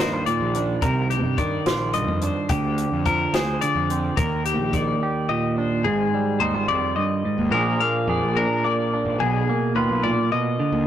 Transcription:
Already playing: D#2 D#3
0.00 G2 D#4 C5
0.13 F4
0.26 A#2 D5, closed hi-hat
0.40 A#1
0.54 D4, closed hi-hat
0.82 C2 C3 A#4, kick, closed hi-hat
1.10 G4, closed hi-hat
1.24 G2
1.38 D#3 D5, kick, closed hi-hat
1.66 A#1 F4, snare, closed hi-hat
1.93 G2 D#5, closed hi-hat
2.08 F2
2.21 D4 C5, closed hi-hat
2.49 D2 D3 G4, kick, closed hi-hat
2.78 closed hi-hat
2.92 F2
3.06 F3 A#4, kick, closed hi-hat
3.33 D2 G#4 C5, snare, closed hi-hat
3.61 D3 D5, closed hi-hat
3.75 F2
3.90 C4, closed hi-hat
4.17 D#2 A#4, kick, closed hi-hat
4.45 G4, closed hi-hat
4.58 A#1
4.73 D#3 D5, kick, closed hi-hat
5.03 G4
5.29 A#2 D#5
5.56 D4 C5
5.84 G#1 G#2 G#4
6.14 G3
6.40 D#2 D#4 C5
6.54 G#1 F4
6.68 F2 D5
6.96 G2 D#5
7.25 G#2
7.38 D#2
7.51 A#1 A#2 F3 A#3 D4 G#4 A#4
7.80 A#3 F5
8.07 F2 G#4 D5
8.22 A#1
8.37 D4 A#4
8.64 A#3 D5
8.94 D4
9.05 G#1
9.19 B1 B2 G#4
9.49 A#3
9.75 D#2 F4 B4
9.89 B1
10.03 A#2 D5
10.32 B2 D#5
10.59 D3
10.72 D#2

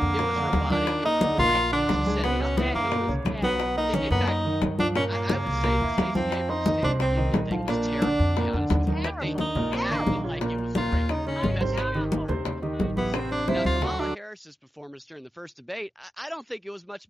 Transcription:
Already playing: D3 A#3 D4 D5
0.02 F2, high bongo, high conga
0.19 A#2 A#3 A#4, high bongo, high conga
0.36 D3 D4 D5, high bongo, high conga
0.53 D#2, high bongo, low bongo, high conga
0.70 D#3 D4 F4 D5, high bongo, high conga
0.87 high bongo
1.04 A#3 D#4 A#4 A#5, high conga
1.21 D3 D4 D5, high bongo, high conga
1.38 A#1 A#3 F4 A#4 A#5, high conga, low conga
1.55 high bongo, high conga
1.72 D3 D4 D5, high conga
1.89 C#2, high bongo, low bongo, high conga
2.06 G#3 G#4 G#5, high conga
2.24 B2 B3 B4, high bongo, high conga
2.40 C#4, high conga
2.57 E3 B3 E4 E5, high bongo, high conga
2.74 F#2 A#3, high bongo, high conga
2.92 A#2 A#3 A#4, high bongo, high conga
3.08 C2 C#3 C#4 C#5, high bongo, high conga
3.25 B1, high bongo, low bongo, high conga
3.42 F#3 B3 F#4 F#5, high bongo, high conga
3.60 high bongo, high conga
3.76 A#3 D#4 A#4 A#5, high conga
3.94 D#3 C#4 D#4 D#5, high bongo, high conga
4.10 F#2 A#3 B3 A#4 A#5, high conga, low conga
4.28 D#4, high bongo, high conga
4.45 D#3 D#4 D#5, high conga
4.62 G2, high bongo, low bongo, high conga
4.78 F3 D4 F4 F5, high conga
4.95 A#2 A#3 C#4 A#4, high bongo, high conga
5.13 A#3, high conga
5.29 C#3 C#4 C#5, high bongo, high conga
5.47 C2, high bongo, high conga
5.64 A#2 A#3 A#4, high bongo, high conga
5.81 E2 E3 E4 E5, high bongo, high conga
5.98 F2, high bongo, low bongo, high conga
6.15 F3 C4 F4 F5, high bongo, high conga
6.32 high bongo, high conga
6.49 C4 D#4 C5 C6, high conga
6.66 D#3 D#4 D#5, high bongo, high conga
6.83 C2 C4 D4 C5 C6, high conga, low conga
7.00 C4, high bongo, high conga
7.16 D#3 D#4 D#5, high conga
7.34 A#1, high bongo, low bongo, high conga
7.51 F3 F4 F5, high conga
7.68 A#2 A#3 D4 A#4, high bongo, high conga
7.85 high conga
8.02 D3 D4 D5, high bongo, high conga
8.19 F2, high bongo, high conga
8.36 A#2 A#3 A#4, high bongo, high conga
8.53 F2 D3 D4 D5, high bongo, high conga
8.70 D#2, high bongo, low bongo, high conga
8.87 D#3 D#4 D#5, high bongo, high conga
9.04 high bongo, high conga
9.21 D#3 D4 D#4, high bongo, high conga
9.38 D#4, high bongo, high conga
9.55 A#1 A#2 A#3 A#4, high bongo, high conga, low conga
9.72 C4, high bongo, high conga
9.89 D#3 A#3 D4 D#4, high bongo, high conga
10.06 A#1, high bongo, low bongo, high conga
10.24 C#3 C#4 F4
10.41 A#2 A#3 A#4, high bongo, high conga
10.58 high bongo, high conga
10.75 A#2 A#3 F4 A#4, high bongo, high conga
10.92 D#2, high bongo, high conga
11.09 C#3 C#4 D#4, high bongo, high conga
11.26 C#3 C#4 D#4, high bongo, high conga
11.43 G#1, high bongo, low bongo, high conga
11.60 C3 C4 C5, high conga
11.77 high bongo, high conga
11.95 D#3 D#4 G4, high bongo, high conga
12.12 high bongo, high conga
12.28 D#2 C3 C4 C5, high bongo, high conga, low conga
12.45 high bongo, high conga, low conga
12.62 D#3 D#4 G4, high bongo, high conga
12.79 A1, high bongo, low bongo, high conga
12.96 E3 B3 E4 G4, high conga
13.13 C3 C4 C5, high bongo
13.31 D4, high bongo, high conga
13.48 C3 C4 E4 C5, high bongo, high conga
13.65 D2 F4, high bongo, high conga
13.81 F#3 F#4 A4, high bongo, low conga
13.99 F#3 D4 F#4 A4, high bongo

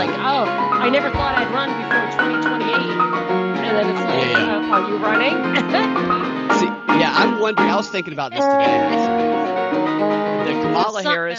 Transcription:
0.06 C#3 G#3 B3 F4 B4 C#5 F5, kick, cross-stick, ride
0.32 F4 B4 C#5 F5, ride
0.45 G#3 B3 F4 B4 C#5 F5, kick, cross-stick, ride
0.58 G#2 C#3 B5, kick, ride
0.72 G#3 B3 F4 B4 C#5 F5 D#6, cross-stick
0.83 F4 B4 C#5 F5 E6, ride
0.98 F#3 A#3 E4 B4 C#5 F5, kick, cross-stick, ride
1.13 C#3 E4 A#4 C#5 F#5, kick, ride
1.37 C#3 F#3 A#3 F#6, cross-stick, ride
1.41 E4
1.52 E4 A#4 C#5 F#5, kick, ride
1.66 C#3 E4 A#4 C#5 F#5, kick, cross-stick, ride
1.80 F#3 A#3 E4 A#4 C#5 F#5
1.91 C#3 E4 A#4 C#5 F#5 G#6, cross-stick, ride
2.06 A#4 C#5 F#5, kick, ride
2.19 D#3 B3 D#4 F#4 A#4 B4 D#5 F#6, kick, cross-stick, ride
2.33 F6
2.45 D#4 A#4 B4 D#5 F#6, ride
2.60 B3 D#4 F#4 A#4 B4 D#5, kick, cross-stick, ride
2.73 D#3 F3 F6, kick, ride
2.88 B3 F#4 A#4 B4 D#5, cross-stick
2.99 D#4 A#4 B4 D#5 D#6, ride
3.13 A#3 C#4 F4 A#4 B4 D#5 C#6, kick, cross-stick, ride
3.27 F#3 F#4 A#4 C#5 F5, kick, ride
3.54 C#3 A#3 C#4 F4, cross-stick, ride
3.66 F#4 A#4 C#5 F5, kick, ride
3.82 C#3 F#3 F#4 A#4 C#5 F5, kick, cross-stick, ride
3.95 A#3 C#4 F4 A#4 C#5 F5
4.08 E3 F#4 A#4 C#5 F5, cross-stick, ride
4.20 A#4 C#5 F5, kick, ride
4.35 D#3 A#3 C#4 D#4 F#4 A#4 C#5 F#5 F#6, kick, cross-stick, ride
4.62 D#4 A#4 C#5 F#5, ride
4.73 A#3 C#4 D#4 F#4 A#4 C#5 F#5 D#6, kick, cross-stick, ride
4.90 A#2 D#3, kick, ride
5.03 A#3 C#4 F#4 A#4 C#5 F#5, cross-stick
5.14 D#4 A#4 C#5 F#5 F6, ride
5.28 D#3 A3 C4 A#4 C#5 F#5, kick, cross-stick, ride
5.43 F2 F3 F4 A4 C5 D#5, kick, ride
5.68 C3 D#3 A3 C4, cross-stick, ride
5.81 F4 A4 C5 D#5, kick, ride
5.96 C3 F3 F4 A4 C5 D#5 D6, kick, cross-stick, ride
6.10 D#3 A3 C4 A4 C5 D#5 D#6
6.21 C3 F4 A4 C5 D#5 D6, cross-stick, ride
6.35 A4 C5 D#5, kick, ride
6.49 A#2 G#3 A#3 D4 G#4 A#4 D5 A#5 D6 F6, kick, snare
6.87 A#2 G#3 A#3 D4 G#4 A#4 D5 A#5 D6 F6, kick, snare
7.16 A#2 G#3 A#3 D4 G#4 A#4 D5 A#5 D6 F6, kick, snare
7.57 A#2 G#3 A#3 D4 G#4 A#4 D5 A#5 D6 F6, kick, snare
8.37 C#4
8.64 D#3 A#3 C#4 D#4 F#4 A#4 C#5 F#5, kick, cross-stick, crash
8.77 A#4 C#5 F#5
8.89 A#3 C#4 F#4, cross-stick, ride
9.01 A#2 A#4 C#5 F#5, kick, ride
9.17 A#2 D#3 D#4 A#4 C#5 F#5, kick, cross-stick, ride
9.31 A#3 C#4 F#4 A#4 C#5 F#5
9.45 F#3, cross-stick, ride
9.56 B3 F#4 A#4 C#5 F#5, kick, ride
9.71 D#3 F#3 D#4 A#4 B4 D#5, kick, ride
9.86 A#4 B4 D#5, cross-stick
9.97 G#3 B3 F#4 A#4, muted cavaquinho stroke, ride
10.09 A#4 B4 D#5, kick, cross-stick, ride
10.25 D#3, kick, ride
10.38 B3 F#4 A#4 B4 D#5
10.45 B3
10.51 A#3 D#4 A#4 B4 D#5, cross-stick, ride
10.64 C#4 G#4 A#4 B4 D#5, kick, ride
10.78 F3 F4 B4 C#5, kick, cross-stick, ride

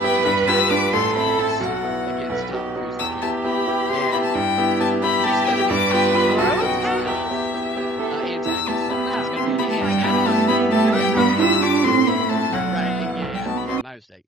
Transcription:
Already playing: G2 B3 E4 G4 B4
0.03 B3 E4 G4 G5
0.25 G2 B5
0.47 D4 F4 G4 E6
0.70 D4 F4 G4 D6
0.93 A1 A4 C6
1.16 C4 E4 B5
1.38 C4 E4 A5
1.61 B1 F#4 F#5
1.83 B3 E4
2.07 B3 E4
2.29 B1 B4
2.52 B3 D#4 F#4 G4
2.76 B3 D#4 F#4
2.98 E2 G4 E6
3.22 B3 E4 G4 A5
3.44 B3 E4 G4 B5
3.67 B3 E4 G4
3.89 B3 E4 G4 C6
4.12 B3 E4 G4 B5
4.23 A5
4.34 G2 E4 G5
4.58 B3 E4 G4
4.80 B3 E4 G4 A5
5.02 B3 E4 G4 B5
5.24 B3 E4 G4 A5
5.47 B3 E4 G4 G5
5.69 G2 B4 D6
5.91 B3 F4 G4 G5
6.15 B3 F4 G4 B5
6.38 B1 F#4 A5
6.60 B3 D#4 F#4 G5
6.83 B3 D#4 F#4 F#5
7.07 E2 G4 E5
7.31 B3 E4 G4
7.54 B3 E4 G4
7.75 B3 E4 G4
7.98 B3 E4 G4 A4
8.22 B3 E4 G4
8.44 E2 E4 E6
8.67 A3 B3 E4 G4 A5
8.90 B3 E4 G4 B5
9.13 B3 E4 G4
9.36 B3 C4 E4 G4 C6
9.59 B3 E4 G4 B5
9.70 A3 A5
9.81 G2 G3 G5
10.04 B3 E4 G4 B5
10.26 A3 B3 E4 G4 A5
10.48 B3 E4 G4 B5
10.71 A3 B3 E4 G4 A5
10.94 G3 B3 E4 G4 G5
11.16 G2 B3 B5
11.39 D4 E4 F4 G4 E6
11.61 D4 F4 G4 D6
11.83 A2 C4 C6
12.05 B3 C4 E4 B5
12.29 A3 C4 E4 A5
12.52 B1 F#3 F#5
12.76 B3 E4
13.00 B3 E4
13.22 B1
13.32 G3 G5
13.45 A3 B3 D#4 F#4 A5
13.56 B3 B5
13.68 B3 C4 D#4 F#4 C6

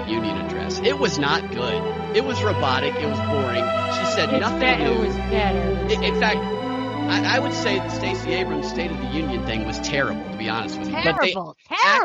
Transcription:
Already playing: B4 D#5 A5
0.09 E2 G3 E4 G4 E5 B5
0.46 F#4 B4 G5
0.81 E2 G4 E5 B5
1.18 B4 G5
1.53 E2 G4 A4 E5 B5
1.88 B4 G5
2.26 G2 B3 G4 B4 E5 B5
2.63 B4 G5
3.02 G2 A3 G4 E5 B5
3.38 G3 B4 G5
3.74 G2 B3 G4 E5 B5
4.10 A3 B4 G5
4.45 B1 G3 E4 B4 G5
4.80 F#4
5.16 G4 E5 G5
5.51 D5
5.87 F#3 A4 B4 B5
6.24 G3
6.58 A1 A3 C4 F#5
6.95 D4
7.31 B3 E4 C5 B5
7.68 C4 A5
8.03 B3 F#4 F#5 A5
8.40 A3 A5
8.75 B1 G3 B3 D5 G5
9.12 C4
9.49 A3 D4 E5 G5
9.87 D5
10.24 C2 G3 D#4 C5 G5
11.01 D2 B3 D4 B4 G5 B5

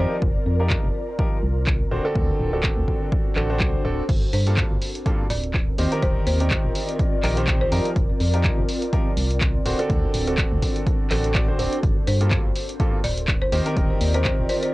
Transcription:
Already playing: F3 C4 D#4 F4 G4 A#4 C5 D5
0.22 F1, kick
0.46 F2
0.60 F3 D#4 F4 G4 A#4
0.70 kick, clap
0.84 F1
1.19 F3 D#4 F4 G4 A#4, kick
1.43 C2
1.67 kick, clap
1.91 D1 D3 C4 D4 F#4 C5
2.05 D3 C4 D4 F#4 A4
2.14 D2 F#4, kick
2.40 D1
2.53 D3 C4 D4 F#4 A4 C5
2.60 A4, clap
2.64 kick
2.77 D2
2.88 kick
3.12 kick
3.36 A1 D3 C4 D4 F#4 A4, clap
3.50 D3 C4 D4 F#4 C5
3.60 C2, kick, clap
3.85 D1 C4 D4 F#4 A4
4.09 G1 C4, kick, closed hi-hat, crash
4.33 G2 C5, open hi-hat
4.43 G2 A#3 F4 G4 A4 A#4, closed hi-hat
4.53 F4
4.57 kick, clap, closed hi-hat
4.67 G1 D5
4.82 open hi-hat
4.95 closed hi-hat
5.06 G2 A#3 F4 G4 A4, kick, closed hi-hat
5.30 D1 D5, open hi-hat
5.43 closed hi-hat
5.54 kick, clap, closed hi-hat
5.78 D#2 D#3 C4 D#4 G4 C5, open hi-hat
5.92 D#3 C4 D#4 G4 A#4, closed hi-hat
6.02 D#1 C5, kick, closed hi-hat
6.27 D#2 C5, open hi-hat
6.40 D#3 C4 D#4 G4 A#4, closed hi-hat
6.51 kick, clap, closed hi-hat
6.64 D#1
6.75 open hi-hat
6.89 closed hi-hat
6.99 kick, closed hi-hat
7.23 A#1 D#3 C4 D#4 G4 A#4, clap, open hi-hat
7.37 D#3 C4 D#4 G4 C5, closed hi-hat
7.47 kick, clap, closed hi-hat
7.61 C5
7.72 F2 F3 D#4 F4 G4 A#4, open hi-hat
7.85 closed hi-hat
7.96 F1, kick, closed hi-hat
8.20 F2, open hi-hat
8.34 F3 D#4 F4 G4 A#4, closed hi-hat
8.44 kick, clap, closed hi-hat
8.58 F1
8.69 open hi-hat
8.82 closed hi-hat
8.93 F3 D#4 F4 G4 A#4, kick, closed hi-hat
9.17 C2, open hi-hat
9.31 closed hi-hat
9.41 kick, clap, closed hi-hat
9.65 D1 D3 C4 D4 F#4 C5, open hi-hat
9.79 D3 C4 D4 F#4 A4, closed hi-hat
9.90 D2, kick, closed hi-hat
10.14 D1, open hi-hat
10.27 D3 C4 D4 F#4 A4, closed hi-hat
10.38 kick, clap, closed hi-hat
10.52 D2
10.62 C5, kick, open hi-hat
10.76 closed hi-hat
10.86 kick, closed hi-hat
11.10 A1 D3 C4 D4 F#4 A4, clap, open hi-hat
11.24 closed hi-hat
11.34 D3 C4 D4 F#4 D5, kick, clap, closed hi-hat
11.48 D3 C4 D4 F#4 C5
11.59 D1 C4 D4 F#4 C5, open hi-hat
11.73 closed hi-hat
11.83 G1 C4, kick, closed hi-hat
12.07 G2 C5, open hi-hat
12.15 A#4
12.21 G2 A#3 F4 G4 A4, closed hi-hat
12.31 kick, clap, closed hi-hat
12.45 G1
12.56 open hi-hat
12.60 D5
12.69 closed hi-hat
12.80 G2 A#3 F4 G4 A4, kick, closed hi-hat
13.04 D1 D5, open hi-hat
13.18 closed hi-hat
13.28 kick, clap, closed hi-hat
13.42 C5
13.52 D#2 D#3 C4 D#4 G4 C5, open hi-hat
13.66 D#3 C4 D#4 G4 A#4, closed hi-hat
13.77 D#1, kick, closed hi-hat
14.01 D#2, open hi-hat
14.14 D#3 C4 D#4 G4 A#4 C5, closed hi-hat
14.25 C5, kick, clap, closed hi-hat
14.39 D#1
14.49 C5, open hi-hat
14.63 C5, closed hi-hat

